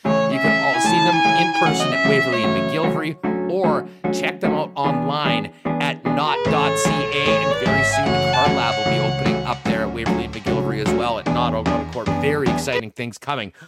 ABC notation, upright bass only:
X:1
M:4/4
L:1/8
Q:"Swing" 1/4=150
K:A
V:1 name="Upright bass" clef=bass
z8 | z8 | z8 | z8 |
A,,,2 B,,,2 A,,,2 G,,,2 | F,,,4 C,,4 | D,,4 C,,2 D,,2 | E,,4 F,,2 E,,2 |]